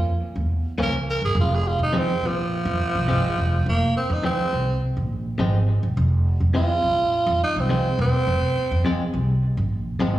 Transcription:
0.00 0.17 F2 medium
0.00 0.20 F4 loud
0.21 muted upright bass stroke soft
0.36 0.73 E2 medium
0.78 1.17 C#2 medium
0.78 0.96 A#2 medium
0.78 0.96 F3 medium
0.78 0.97 A#3 medium
0.78 0.97 C#4 medium
0.83 0.95 A#4 loud
1.10 1.23 A#4 loud
1.21 1.34 G1 medium
1.21 1.37 G#4 medium
1.35 1.74 F1 loud
1.41 1.57 F4 medium
1.55 1.69 G#4 medium
1.68 1.80 F4 medium
1.79 2.17 F2 medium
1.79 2.00 D#4 medium
1.93 2.11 F2 medium
1.93 2.11 F3 medium
1.93 2.11 G#3 medium
1.93 2.12 C4 medium
1.98 2.28 C4 loud
2.22 2.60 A#1 medium
2.27 3.64 F3 loud
2.65 2.78 F2 loud
2.80 muted upright bass stroke soft
2.95 3.07 C2 loud
3.08 3.34 G1 medium
3.08 3.26 F2 medium
3.08 3.26 F3 medium
3.08 3.27 G#3 loud
3.08 3.27 C4 medium
3.38 3.64 F1 medium
3.66 3.79 F1 medium
3.66 3.96 A#3 medium
3.95 4.15 C4 medium
3.95 muted upright bass stroke soft
4.10 4.22 F2 loud
4.10 4.24 D#4 medium
4.23 4.41 F2 medium
4.23 4.42 F3 medium
4.23 4.42 G#3 medium
4.23 4.42 C4 medium
4.23 4.81 C4 loud
4.39 muted upright bass stroke soft
4.53 4.78 C2 medium
4.81 muted upright bass stroke soft
4.97 5.34 A#1 medium
5.38 5.77 G#1 medium
5.38 5.56 F2 medium
5.38 5.57 F3 medium
5.38 5.57 G#3 medium
5.38 5.58 C4 loud
5.83 5.95 F1 medium
5.97 6.35 F1 loud
6.40 6.78 F2 medium
6.54 6.72 F2 medium
6.54 6.72 F3 medium
6.54 6.73 G#3 medium
6.54 6.73 C4 medium
6.54 7.39 F4 loud
6.83 7.22 A#1 medium
7.26 7.39 F2 loud
7.41 7.61 D#4 medium
7.41 muted upright bass stroke soft
7.56 7.81 C2 medium
7.56 7.99 C4 medium
7.69 7.87 F2 medium
7.69 7.88 F3 medium
7.69 7.88 G#3 medium
7.69 7.88 C4 medium
7.99 8.12 E1 medium
7.99 9.12 C4 loud
8.27 8.40 F1 medium
8.57 muted upright bass stroke soft
8.71 8.83 F2 loud
8.85 9.03 F2 medium
8.85 9.03 F3 medium
8.85 9.03 G#3 medium
8.85 9.03 C4 medium
9.00 muted upright bass stroke soft
9.13 9.39 C2 medium
9.42 muted upright bass stroke soft
9.57 9.95 A#1 medium
9.99 10.18 G#1 medium
9.99 10.18 F2 medium
9.99 10.18 F3 loud
9.99 10.18 G#3 loud
9.99 10.18 C4 medium

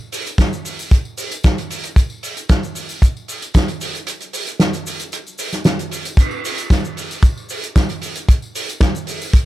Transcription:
0.12 open hi-hat loud
0.12 shaker medium
0.26 closed hi-hat medium
0.26 tambourine medium
0.26 shaker medium
0.38 kick loud
0.38 snare loud
0.38 closed hi-hat medium
0.38 tambourine medium
0.38 shaker medium
0.53 tambourine soft
0.53 shaker medium
0.65 open hi-hat medium
0.65 shaker medium
0.79 tambourine medium
0.79 shaker medium
0.91 kick loud
0.91 closed hi-hat medium
0.91 tambourine medium
0.91 shaker medium
1.05 tambourine soft
1.17 open hi-hat loud
1.17 shaker loud
1.31 closed hi-hat medium
1.31 tambourine medium
1.31 shaker medium
1.44 kick loud
1.44 snare loud
1.44 closed hi-hat medium
1.44 tambourine medium
1.44 shaker medium
1.58 closed hi-hat medium
1.58 tambourine soft
1.70 open hi-hat loud
1.70 shaker medium
1.83 closed hi-hat medium
1.83 tambourine medium
1.83 shaker medium
1.96 kick loud
1.96 closed hi-hat medium
1.96 tambourine medium
1.96 shaker medium
2.10 tambourine soft
2.23 open hi-hat loud
2.23 shaker loud
2.37 closed hi-hat medium
2.37 tambourine medium
2.37 shaker medium
2.49 kick loud
2.49 snare loud
2.49 closed hi-hat medium
2.49 tambourine medium
2.49 shaker medium
2.63 tambourine soft
2.63 shaker medium
2.75 open hi-hat medium
2.75 shaker medium
2.89 tambourine medium
2.89 shaker medium
3.02 kick loud
3.02 closed hi-hat medium
3.02 tambourine medium
3.02 shaker medium
3.17 tambourine soft
3.28 open hi-hat loud
3.28 shaker medium
3.42 closed hi-hat medium
3.42 tambourine medium
3.42 shaker medium
3.54 kick loud
3.54 snare loud
3.54 closed hi-hat medium
3.54 tambourine medium
3.54 shaker medium
3.68 closed hi-hat medium
3.68 tambourine soft
3.81 open hi-hat loud
3.81 shaker medium
3.94 closed hi-hat medium
3.94 tambourine medium
3.94 shaker soft
4.07 closed hi-hat medium
4.07 tambourine medium
4.07 shaker medium
4.20 closed hi-hat medium
4.20 tambourine soft
4.20 shaker soft
4.33 open hi-hat loud
4.33 shaker medium
4.47 closed hi-hat medium
4.47 tambourine medium
4.47 shaker medium
4.59 snare loud
4.59 closed hi-hat medium
4.59 tambourine medium
4.59 shaker medium
4.73 closed hi-hat medium
4.73 tambourine soft
4.73 shaker medium
4.87 open hi-hat loud
4.87 shaker loud
5.00 closed hi-hat medium
5.00 tambourine medium
5.00 shaker medium
5.12 closed hi-hat medium
5.12 tambourine medium
5.12 shaker medium
5.27 tambourine soft
5.27 shaker medium
5.38 open hi-hat loud
5.38 shaker medium
5.53 snare soft
5.53 closed hi-hat medium
5.53 tambourine medium
5.53 shaker soft
5.64 snare loud
5.64 closed hi-hat loud
5.64 tambourine medium
5.64 shaker medium
5.79 closed hi-hat medium
5.79 tambourine soft
5.79 shaker medium
5.91 open hi-hat loud
5.91 shaker medium
6.05 closed hi-hat medium
6.05 tambourine medium
6.05 shaker medium
6.17 kick loud
6.17 closed hi-hat medium
6.17 crash medium
6.17 tambourine medium
6.17 shaker medium
6.31 tambourine soft
6.45 open hi-hat loud
6.45 shaker medium
6.58 closed hi-hat medium
6.58 tambourine medium
6.58 shaker medium
6.70 kick loud
6.70 snare loud
6.70 closed hi-hat medium
6.70 tambourine medium
6.70 shaker medium
6.85 tambourine soft
6.85 shaker medium
6.97 open hi-hat medium
6.97 shaker medium
7.11 tambourine medium
7.11 shaker medium
7.23 kick loud
7.23 closed hi-hat medium
7.23 tambourine medium
7.23 shaker medium
7.37 tambourine soft
7.49 open hi-hat loud
7.49 shaker medium
7.63 closed hi-hat soft
7.63 tambourine medium
7.63 shaker medium
7.76 kick loud
7.76 snare loud
7.76 closed hi-hat loud
7.76 tambourine medium
7.76 shaker medium
7.89 closed hi-hat medium
7.89 tambourine soft
8.01 open hi-hat medium
8.01 shaker medium
8.16 closed hi-hat medium
8.16 tambourine medium
8.16 shaker medium
8.28 kick loud
8.28 closed hi-hat loud
8.28 tambourine medium
8.28 shaker medium
8.42 tambourine soft
8.55 open hi-hat loud
8.55 shaker medium
8.69 closed hi-hat medium
8.69 tambourine medium
8.69 shaker soft
8.80 kick loud
8.80 snare loud
8.80 closed hi-hat medium
8.80 tambourine medium
8.80 shaker medium
8.95 tambourine soft
8.95 shaker medium
9.07 open hi-hat loud
9.07 shaker medium
9.22 tambourine medium
9.22 shaker soft
9.33 kick loud
9.33 closed hi-hat loud
9.33 tambourine medium
9.33 shaker medium

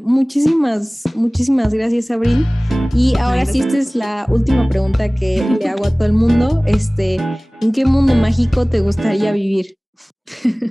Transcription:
0.46 snare soft
1.05 snare medium
1.35 mid tom medium
1.64 floor tom medium
2.24 2.88 A1 loud
2.24 crash medium
2.70 2.84 G3 medium
2.70 2.84 C4 medium
2.70 2.84 E4 medium
2.70 2.85 A4 medium
2.70 closed hi-hat medium
2.91 3.55 C2 medium
2.91 closed hi-hat soft
3.14 kick medium
3.14 cross-stick loud
3.14 closed hi-hat loud
3.59 3.73 G3 medium
3.59 3.74 C4 medium
3.59 3.74 E4 medium
3.59 3.74 A4 medium
3.59 closed hi-hat medium
3.81 closed hi-hat soft
4.03 closed hi-hat medium
4.28 4.48 B1 medium
4.49 4.92 C2 medium
4.49 4.63 G3 medium
4.49 4.63 C4 medium
4.49 4.64 E4 medium
4.49 4.64 A4 medium
4.49 closed hi-hat medium
4.72 muted clean electric guitar stroke medium
4.72 closed hi-hat soft
4.94 5.36 B1 medium
4.94 kick loud
4.94 cross-stick loud
4.94 closed hi-hat medium
5.38 5.53 G3 medium
5.38 5.53 C4 medium
5.38 5.53 E4 medium
5.38 5.54 A4 medium
5.38 closed hi-hat medium
5.61 muted clean electric guitar stroke soft
5.61 closed hi-hat soft
5.84 6.47 E1 loud
5.84 closed hi-hat medium
6.28 6.42 E3 medium
6.28 6.43 B3 medium
6.28 6.43 D4 medium
6.28 6.43 G#4 medium
6.28 closed hi-hat medium
6.50 7.14 G#1 loud
6.50 closed hi-hat soft
6.73 kick loud
6.73 cross-stick loud
6.73 closed hi-hat medium
7.17 7.32 E3 medium
7.17 7.32 B3 medium
7.17 7.33 D4 medium
7.17 7.33 G#4 medium
7.17 closed hi-hat medium
7.39 closed hi-hat soft
7.62 closed hi-hat medium
7.85 8.07 E1 medium
7.85 cross-stick medium
8.07 8.50 F1 medium
8.07 8.22 E3 medium
8.07 8.22 B3 medium
8.07 8.22 D4 medium
8.07 8.23 G#4 loud
8.07 closed hi-hat medium
8.30 muted clean electric guitar stroke soft
8.30 closed hi-hat soft
8.53 8.95 E1 medium
8.53 kick medium
8.53 cross-stick loud
8.53 closed hi-hat medium
8.97 9.12 E3 medium
8.97 9.12 B3 medium
8.97 9.12 D4 medium
8.97 9.13 G#4 medium
8.97 open hi-hat medium
9.20 9.32 E3 soft
9.20 9.32 B3 soft
9.20 9.32 D4 medium
9.20 9.31 G#4 medium
9.20 closed hi-hat soft

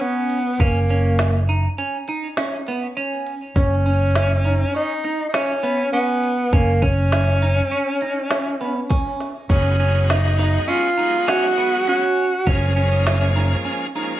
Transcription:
0.00 0.62 B3 medium
0.00 0.38 C#4 medium
0.00 closed hi-hat medium
0.30 closed hi-hat medium
0.60 1.66 F#1 medium
0.60 1.49 A#3 medium
0.60 0.79 C#4 medium
0.60 kick loud
0.60 closed hi-hat medium
0.89 1.27 C#4 medium
0.89 closed hi-hat medium
1.19 snare loud
1.19 closed hi-hat medium
1.49 1.67 D#4 medium
1.49 closed hi-hat medium
1.78 1.97 C#4 medium
1.78 closed hi-hat medium
2.08 2.27 D#4 medium
2.08 closed hi-hat medium
2.37 2.56 C#4 medium
2.37 snare loud
2.37 closed hi-hat medium
2.67 2.86 B3 medium
2.67 closed hi-hat medium
2.97 3.34 C#4 medium
2.97 closed hi-hat medium
3.27 closed hi-hat medium
3.56 4.63 F#1 medium
3.56 3.75 C#4 medium
3.56 4.71 C#4 loud
3.56 kick loud
3.56 closed hi-hat medium
3.86 4.23 C#4 medium
3.86 closed hi-hat medium
4.15 snare loud
4.15 closed hi-hat medium
4.45 4.64 D#4 medium
4.45 closed hi-hat medium
4.75 4.93 C#4 medium
4.75 5.24 D#4 medium
4.75 closed hi-hat medium
5.04 5.23 D#4 medium
5.04 closed hi-hat medium
5.29 5.36 D#4 medium
5.34 5.53 C#4 medium
5.34 5.92 C#4 medium
5.34 snare loud
5.34 closed hi-hat medium
5.63 5.82 B3 medium
5.63 closed hi-hat medium
5.92 6.56 B3 medium
5.92 6.31 C#4 medium
5.92 closed hi-hat medium
6.24 closed hi-hat medium
6.53 7.60 F#1 medium
6.53 6.85 A#3 medium
6.53 6.72 C#4 medium
6.53 kick loud
6.53 closed hi-hat medium
6.82 7.20 C#4 medium
6.82 9.20 C#4 medium
6.82 kick medium
6.82 closed hi-hat medium
7.12 snare loud
7.12 closed hi-hat medium
7.42 7.61 D#4 medium
7.42 closed hi-hat medium
7.71 7.90 C#4 medium
7.71 closed hi-hat medium
8.01 8.20 D#4 medium
8.01 closed hi-hat medium
8.31 8.50 C#4 medium
8.31 snare loud
8.31 closed hi-hat medium
8.61 8.80 B3 medium
8.61 closed hi-hat medium
8.90 9.27 C#4 medium
8.90 kick loud
8.90 closed hi-hat medium
9.20 snare soft
9.20 closed hi-hat medium
9.49 10.57 F#1 medium
9.49 9.76 F#3 medium
9.49 9.76 G#3 medium
9.49 9.77 B3 medium
9.49 9.68 C#4 medium
9.49 10.12 C#4 medium
9.49 9.77 D#4 medium
9.49 kick loud
9.49 closed hi-hat medium
9.79 9.93 F#3 medium
9.79 9.93 G#3 medium
9.79 9.93 B3 medium
9.79 10.17 C#4 medium
9.79 9.93 D#4 medium
9.79 closed hi-hat medium
9.94 10.20 F#3 medium
9.94 10.21 G#3 medium
9.94 10.21 B3 medium
9.94 10.21 D#4 medium
10.10 10.70 D#4 medium
10.10 snare loud
10.10 closed hi-hat medium
10.24 10.90 F#3 medium
10.24 10.90 G#3 medium
10.24 10.90 B3 medium
10.24 10.90 D#4 medium
10.39 10.58 D#4 medium
10.39 snare soft
10.39 closed hi-hat medium
10.68 10.87 C#4 medium
10.68 11.31 F4 medium
10.68 closed hi-hat medium
10.98 12.04 F#3 medium
10.98 12.04 G#3 medium
10.98 12.04 B3 medium
10.98 11.17 D#4 medium
10.98 12.04 D#4 medium
10.98 closed hi-hat medium
11.27 11.46 C#4 medium
11.27 11.88 F#4 medium
11.27 snare loud
11.27 closed hi-hat medium
11.58 11.76 B3 medium
11.58 closed hi-hat medium
11.87 12.25 C#4 medium
11.87 12.50 F#4 medium
11.87 closed hi-hat medium
12.17 closed hi-hat medium
12.47 13.54 F#1 medium
12.47 12.73 F3 medium
12.47 12.74 G#3 medium
12.47 12.74 A#3 medium
12.47 12.66 C#4 medium
12.47 12.74 C#4 medium
12.47 13.67 C#4 medium
12.47 kick loud
12.47 closed hi-hat medium
12.76 12.90 F3 medium
12.76 12.90 G#3 medium
12.76 12.90 A#3 medium
12.76 13.14 C#4 medium
12.76 12.90 C#4 medium
12.76 closed hi-hat medium
12.92 13.18 F3 medium
12.92 13.18 G#3 medium
12.92 13.18 A#3 medium
12.92 13.18 D#4 medium
13.07 snare loud
13.07 closed hi-hat medium
13.21 13.87 F3 medium
13.21 13.87 G#3 medium
13.21 13.87 A#3 medium
13.21 13.87 C#4 medium
13.36 13.55 D#4 medium
13.36 closed hi-hat medium
13.65 13.84 C#4 medium
13.65 closed hi-hat medium
13.95 14.19 F3 medium
13.95 14.19 G#3 medium
13.95 14.19 A#3 medium
13.95 14.19 C#4 medium
13.95 14.14 D#4 medium
13.95 closed hi-hat medium

